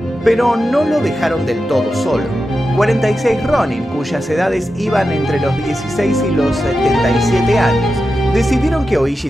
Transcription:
0.01 0.10 F2 soft
0.01 0.19 G#3 soft
0.01 0.20 C4 soft
0.01 0.19 F4 soft
0.01 0.19 C5 soft
0.20 0.29 F2 soft
0.20 0.39 G#3 soft
0.20 0.39 C4 soft
0.20 0.39 F4 soft
0.20 0.39 C5 soft
0.20 0.38 F5 medium
0.40 0.48 F2 soft
0.40 0.58 G#3 soft
0.40 0.58 C4 soft
0.40 0.58 F4 soft
0.40 0.58 C5 soft
0.40 0.59 G5 medium
0.59 0.67 F2 soft
0.59 0.77 G#3 soft
0.59 0.77 C4 soft
0.59 0.77 F4 soft
0.59 0.78 C5 soft
0.59 0.98 G#5 medium
0.78 0.86 F2 soft
0.78 0.96 G#3 soft
0.78 0.96 C4 soft
0.78 0.97 F4 soft
0.78 0.96 C5 soft
0.97 1.15 G#1 soft
0.97 1.06 G#2 soft
0.97 1.15 G#3 soft
0.97 1.15 C4 soft
0.97 1.15 F4 soft
0.97 1.15 C5 soft
0.97 1.36 F5 medium
1.16 1.24 G#2 soft
1.16 1.34 G#3 soft
1.16 1.34 C4 soft
1.16 1.33 F4 soft
1.16 1.33 C5 soft
1.34 1.43 G#2 soft
1.34 1.53 G#3 soft
1.34 1.53 C4 soft
1.34 1.53 F4 soft
1.34 1.53 C5 soft
1.34 1.73 C5 medium
1.54 1.62 G#2 soft
1.54 1.71 G#3 soft
1.54 1.71 C4 soft
1.54 1.71 F4 soft
1.54 1.71 C5 soft
1.72 1.81 G#2 soft
1.72 1.91 G#3 soft
1.72 1.91 C4 soft
1.72 1.90 F4 soft
1.72 1.90 C5 soft
1.72 1.92 D#5 medium
1.91 2.00 G#2 soft
1.91 2.11 G#3 soft
1.91 2.11 C4 soft
1.91 2.10 F4 soft
1.91 2.10 C5 soft
1.91 2.11 F5 medium
2.10 2.29 A#1 medium
2.10 2.19 A#2 medium
2.10 2.29 G3 soft
2.10 2.28 C#4 soft
2.10 2.28 G4 soft
2.10 2.28 A#4 soft
2.29 2.37 A#2 medium
2.29 2.49 G3 soft
2.29 2.49 C#4 soft
2.29 2.48 G4 soft
2.29 2.48 A#4 soft
2.48 2.67 C2 soft
2.48 2.57 C3 soft
2.48 2.67 G#3 soft
2.48 2.67 C4 soft
2.48 2.66 F4 soft
2.48 2.66 G#4 soft
2.48 2.67 G5 medium
2.67 2.76 C3 soft
2.67 2.87 G#3 soft
2.67 2.86 C4 soft
2.67 2.87 F4 soft
2.67 2.87 G#4 soft
2.67 2.87 G#5 medium
2.87 3.06 C2 soft
2.87 2.96 C3 soft
2.87 3.06 A#3 soft
2.87 3.05 C4 soft
2.87 3.06 E4 soft
2.87 3.06 C5 soft
2.87 3.26 G5 medium
3.07 3.16 C3 soft
3.07 3.27 A#3 soft
3.07 3.26 C4 soft
3.07 3.27 E4 soft
3.07 3.26 C5 soft
3.27 3.46 F1 soft
3.27 3.36 F2 soft
3.27 3.47 G#3 soft
3.27 3.47 C4 soft
3.27 3.46 F4 soft
3.27 3.46 C5 soft
3.27 3.67 G5 medium
3.47 3.56 F2 soft
3.47 3.66 G#3 soft
3.47 3.66 C4 soft
3.47 3.66 F4 soft
3.47 3.66 C5 soft
3.67 3.75 F2 soft
3.67 3.87 G#3 soft
3.67 3.87 C4 soft
3.67 3.86 F4 soft
3.67 3.86 C5 soft
3.67 4.28 F5 soft
3.87 3.96 F2 soft
3.87 4.07 G#3 soft
3.87 4.07 C4 soft
3.87 4.07 F4 soft
3.87 4.06 C5 soft
4.07 4.16 F2 soft
4.07 4.27 G#3 soft
4.07 4.27 C4 soft
4.07 4.27 F4 soft
4.07 4.26 C5 soft
4.28 4.36 F2 soft
4.28 4.48 G#3 soft
4.28 4.48 C4 soft
4.28 4.47 F4 soft
4.28 4.47 C5 soft
4.48 5.59 F1 soft
4.48 5.59 F2 soft
4.86 4.94 F4 medium
4.86 5.04 F5 medium
5.05 5.25 G4 medium
5.05 5.25 G5 medium
5.25 5.44 G#4 medium
5.25 5.44 G#5 medium
5.44 5.63 G4 medium
5.44 5.64 G4 medium
5.44 5.63 G5 medium
5.63 6.77 G#1 medium
5.63 6.77 G#2 medium
5.63 6.01 F4 medium
5.63 6.02 F4 medium
5.63 6.01 F5 medium
6.01 6.38 C4 medium
6.01 6.40 C4 medium
6.01 6.38 C5 medium
6.39 6.58 D#4 medium
6.39 6.46 D#5 medium
6.58 6.77 F4 medium
6.58 6.77 F5 medium
6.77 7.91 A#1 medium
6.77 7.91 A#2 medium
6.77 6.96 G4 medium
6.77 6.97 G4 medium
6.77 6.96 G5 loud
6.96 7.15 A#4 medium
6.96 7.15 A#5 loud
7.14 7.34 G#4 medium
7.14 7.33 G#5 medium
7.34 7.53 G4 medium
7.34 7.54 G4 medium
7.34 7.53 G5 medium
7.53 7.82 A#4 medium
7.53 7.83 A#4 medium
7.53 7.83 A#5 medium
7.83 7.93 G#4 medium
7.83 7.93 G#5 medium
7.92 8.92 C2 medium
7.92 8.92 C3 medium
7.92 8.90 G4 medium
7.92 8.92 G4 medium
7.92 8.90 G5 medium

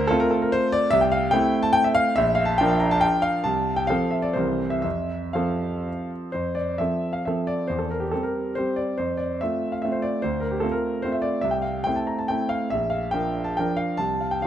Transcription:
0.00 0.11 D2 medium
0.00 0.11 A#4 loud
0.00 0.12 C5 loud
0.07 0.88 A3 medium
0.07 0.88 C4 medium
0.07 0.88 F4 medium
0.07 0.20 A4 loud
0.20 0.31 A#4 loud
0.31 0.42 A4 medium
0.42 0.53 A#4 medium
0.52 0.72 C5 loud
0.72 0.92 D5 loud
0.91 1.32 C2 medium
0.91 1.01 E5 loud
1.01 1.11 G5 medium
1.12 1.33 F5 loud
1.31 2.12 A3 medium
1.31 2.13 C4 medium
1.31 2.13 E4 medium
1.31 1.64 G5 loud
1.63 1.74 A5 loud
1.73 1.84 G5 loud
1.84 1.95 E5 medium
1.95 2.16 F5 loud
2.16 2.59 A#1 medium
2.16 2.37 E5 loud
2.35 2.47 F5 loud
2.45 2.58 A5 medium
2.58 3.43 F3 medium
2.58 3.43 D4 medium
2.58 3.43 A#4 medium
2.58 2.70 G5 loud
2.68 2.81 A5 medium
2.80 2.92 A#5 medium
2.91 3.03 A5 loud
3.01 3.24 G5 loud
3.22 3.45 F5 loud
3.44 3.88 C2 medium
3.44 3.77 A5 loud
3.76 3.89 G5 medium
3.87 4.33 F3 medium
3.87 4.33 C4 medium
3.87 4.33 A4 medium
3.87 4.12 F5 loud
4.11 4.24 E5 medium
4.22 4.36 D5 medium
4.33 4.83 C2 medium
4.33 4.81 E3 soft
4.33 4.81 C4 soft
4.33 4.81 A#4 soft
4.33 4.71 C5 medium
4.70 4.81 E5 medium
4.82 5.34 F2 medium
4.82 5.35 E5 medium
5.33 6.29 F3 medium
5.33 6.30 C4 soft
5.33 6.30 A4 medium
5.33 6.10 F5 medium
6.32 6.78 F2 medium
6.32 6.55 C5 medium
6.55 6.78 D5 medium
6.78 7.21 F3 soft
6.78 7.22 C4 soft
6.78 7.22 A4 soft
6.78 7.13 E5 medium
7.13 7.24 F5 medium
7.25 7.66 F3 soft
7.25 7.66 C4 soft
7.25 7.66 A4 medium
7.25 7.47 E5 medium
7.47 7.69 D5 medium
7.67 8.12 E2 medium
7.67 7.79 C5 medium
7.79 7.90 A4 medium
7.91 8.01 A#4 medium
8.00 8.12 G4 medium
8.11 8.52 G3 soft
8.11 8.53 C4 soft
8.11 8.53 G4 soft
8.11 8.23 A4 medium
8.23 8.56 A#4 medium
8.55 8.94 G3 soft
8.55 8.94 C4 soft
8.55 8.94 G4 soft
8.55 8.76 C5 medium
8.76 8.97 D5 medium
8.98 9.40 F2 medium
8.98 9.18 C5 medium
9.17 9.40 D5 medium
9.41 9.81 A3 soft
9.41 9.81 C4 soft
9.41 9.81 F4 soft
9.41 9.74 E5 medium
9.72 9.83 F5 medium
9.82 10.20 A3 soft
9.82 10.21 C4 soft
9.82 10.21 F4 soft
9.82 9.93 E5 medium
9.92 10.03 C5 medium
10.02 10.23 D5 medium
10.22 10.63 D2 medium
10.22 10.43 C5 medium
10.40 10.52 A#4 medium
10.51 10.63 G4 medium
10.60 11.01 A3 soft
10.60 11.01 C4 soft
10.60 11.01 F4 soft
10.60 10.73 A4 medium
10.71 11.04 A#4 medium
11.02 11.40 A3 soft
11.02 11.40 C4 soft
11.02 11.41 F4 soft
11.02 11.14 C5 medium
11.12 11.24 E5 medium
11.22 11.43 D5 medium
11.41 11.85 C2 medium
11.41 11.53 E5 medium
11.51 11.63 G5 medium
11.62 11.85 F5 medium
11.84 12.26 A3 soft
11.84 12.26 C4 soft
11.84 12.26 E4 soft
11.84 11.96 G5 medium
11.96 12.08 A5 medium
12.07 12.19 A#5 medium
12.19 12.30 A5 medium
12.28 12.67 A3 soft
12.28 12.67 C4 soft
12.28 12.68 E4 soft
12.28 12.50 G5 medium
12.49 12.70 F5 medium
12.70 13.13 A#1 medium
12.70 12.91 E5 medium
12.90 13.12 F5 medium
13.11 13.53 F3 soft
13.11 13.53 D4 soft
13.11 13.53 A#4 medium
13.11 13.45 G5 medium
13.44 13.56 A5 medium
13.57 13.96 F3 soft
13.57 13.96 D4 soft
13.57 13.96 A#4 medium
13.57 13.78 G5 medium
13.77 13.98 F5 medium
13.97 14.42 C2 medium
13.97 14.20 A5 medium
14.21 14.32 F5 medium
14.31 14.43 G5 medium
14.42 14.47 F5 medium

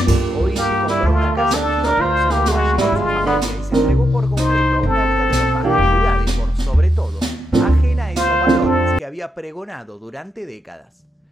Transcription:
0.07 0.99 G2 medium
0.07 1.41 G3 medium
0.07 1.41 A#3 soft
0.07 1.41 F4 soft
0.07 1.41 A4 medium
0.07 brush sweep soft
0.07 kick medium
0.07 snare soft
0.07 crash medium
0.40 kick soft
0.55 0.86 A#3 medium
0.55 0.87 G4 medium
0.55 snare medium
0.55 hi-hat pedal soft
0.88 1.07 G3 medium
0.88 1.08 E4 medium
0.88 snare soft
1.02 1.94 D2 medium
1.02 1.36 A3 medium
1.02 brush sweep soft
1.07 1.36 F4 medium
1.37 1.55 A#3 medium
1.37 1.56 G4 medium
1.50 1.84 D4 medium
1.50 1.86 A4 medium
1.50 snare medium
1.50 hi-hat pedal medium
1.83 2.01 D4 medium
1.83 2.03 A#4 medium
1.83 snare soft
1.97 2.73 D2 medium
1.97 2.32 F4 medium
1.97 brush sweep soft
2.01 2.34 C5 medium
2.30 2.49 A#3 medium
2.30 2.50 G4 medium
2.30 snare soft
2.45 2.77 G#3 medium
2.45 2.79 F#4 medium
2.45 snare medium
2.45 hi-hat pedal soft
2.77 2.92 G#1 medium
2.77 2.95 G3 medium
2.77 2.97 E4 medium
2.77 snare soft
2.92 3.84 G1 medium
2.92 3.25 G#3 medium
2.92 3.27 F4 medium
2.92 brush sweep soft
3.26 3.40 D3 medium
3.26 3.36 B3 medium
3.41 snare medium
3.41 hi-hat pedal medium
3.72 3.86 D#3 medium
3.72 3.86 C4 medium
3.72 3.87 D4 medium
3.72 3.87 A#4 medium
3.72 snare soft
3.88 4.79 C2 medium
3.88 brush sweep soft
4.37 4.87 D#4 medium
4.37 4.88 C5 medium
4.37 snare soft
4.37 hi-hat pedal medium
4.83 5.28 G1 medium
4.83 5.63 C4 medium
4.83 5.65 A4 medium
4.83 brush sweep soft
5.31 5.75 B1 medium
5.31 snare medium
5.31 hi-hat pedal medium
5.63 5.77 E3 medium
5.63 5.77 A#3 medium
5.63 6.22 A#3 medium
5.63 5.78 D4 medium
5.63 5.78 G4 medium
5.63 6.23 G4 medium
5.78 6.70 E1 medium
5.78 brush sweep soft
6.27 snare medium
6.27 hi-hat pedal soft
6.58 snare soft
6.73 7.49 D#2 medium
6.73 brush sweep soft
7.21 snare medium
7.21 hi-hat pedal soft
7.52 7.67 A2 medium
7.52 7.67 F3 medium
7.52 7.67 C4 medium
7.52 7.67 D4 medium
7.52 7.68 A4 medium
7.52 snare soft
7.68 8.59 D2 medium
7.68 brush sweep soft
8.16 8.65 F4 medium
8.16 8.66 C5 medium
8.16 snare medium
8.16 hi-hat pedal medium
8.47 8.99 F3 medium
8.47 8.99 C4 medium
8.47 8.99 D4 medium
8.47 8.99 A4 medium
8.47 snare soft
8.62 8.99 F2 medium
8.62 8.99 C4 medium
8.62 8.99 A4 medium
8.62 brush sweep soft

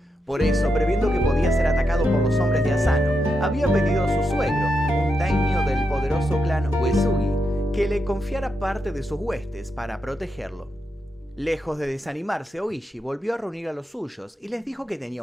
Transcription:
0.37 1.18 G1 medium
0.37 1.20 G2 soft
0.37 0.98 F3 soft
0.37 0.98 A#3 soft
0.37 0.99 D4 medium
0.37 1.19 F4 soft
0.37 1.20 A4 soft
0.41 1.21 A#4 soft
0.41 1.22 D5 soft
0.41 0.67 D5 medium
0.65 1.04 F5 medium
1.01 1.39 B3 soft
1.01 1.39 D4 soft
1.01 1.39 G#4 soft
1.05 1.27 G5 medium
1.20 1.99 E1 medium
1.20 2.01 E3 soft
1.20 2.01 F#4 soft
1.20 2.02 G#4 soft
1.24 2.03 B4 soft
1.24 2.04 D5 soft
1.24 1.46 G#5 medium
1.42 2.00 B3 medium
1.42 2.01 D4 medium
1.42 2.01 G#4 medium
1.42 1.85 E5 medium
1.84 2.04 D5 medium
2.01 2.81 A1 medium
2.01 2.83 A2 soft
2.01 2.61 G3 soft
2.01 2.61 C4 medium
2.01 2.62 D#4 medium
2.01 2.82 G4 soft
2.01 2.83 A4 soft
2.01 2.84 C5 soft
2.05 2.27 C5 medium
2.05 2.85 D#5 soft
2.26 2.68 D#5 medium
2.64 3.22 A3 medium
2.64 3.22 C4 medium
2.64 3.23 F#4 medium
2.64 3.47 D5 medium
2.81 3.62 D2 medium
2.81 3.64 D3 soft
2.81 3.63 F#4 soft
2.81 3.64 A4 soft
2.86 3.65 C5 soft
2.86 3.66 D5 medium
3.25 3.51 A3 soft
3.25 3.51 C4 medium
3.25 3.52 F#4 medium
3.25 3.63 A5 soft
3.62 4.43 G1 medium
3.62 4.45 G3 soft
3.62 3.92 D4 medium
3.62 6.85 F4 soft
3.62 6.87 A#4 soft
3.66 3.92 F4 soft
3.66 3.92 A#4 medium
3.66 3.90 D5 medium
3.66 6.88 D5 medium
3.88 4.28 F5 medium
4.07 4.85 D4 medium
4.07 4.85 F4 medium
4.07 4.86 A#4 medium
4.28 4.50 G5 medium
4.48 5.25 D2 medium
4.48 5.27 D3 soft
4.48 4.90 A5 medium
4.88 5.14 D4 soft
4.88 5.14 F4 soft
4.88 5.15 A#4 medium
4.88 5.10 F5 medium
5.09 6.51 G5 medium
5.28 6.06 G1 medium
5.28 6.08 G3 soft
5.28 5.83 D4 soft
5.28 5.83 F4 medium
5.28 5.84 A#4 medium
6.10 6.87 D2 medium
6.10 6.90 D3 soft
6.10 6.22 D4 soft
6.10 6.23 F4 soft
6.10 6.23 A#4 soft
6.31 6.68 D4 medium
6.31 6.68 F4 medium
6.31 6.69 A#4 medium
6.72 6.92 D4 soft
6.72 6.94 F4 medium
6.72 6.96 A#4 medium
6.86 11.60 F4 medium
6.91 11.63 G1 medium
6.91 11.67 G3 medium
6.91 11.68 D4 medium
6.91 11.64 A#4 soft
6.95 11.69 F4 medium
6.95 11.70 A#4 medium
6.95 11.66 D5 medium

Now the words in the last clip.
Por eso, previendo que podía ser atacado por los hombres de Asano, había pedido a su suegro, un daimyo del poderoso clan Uesugi, que le confiara parte de sus huestes para protegerlo. Lejos de desanimarse, Oishi volvió a reunir a los suyos y les dijo que tenía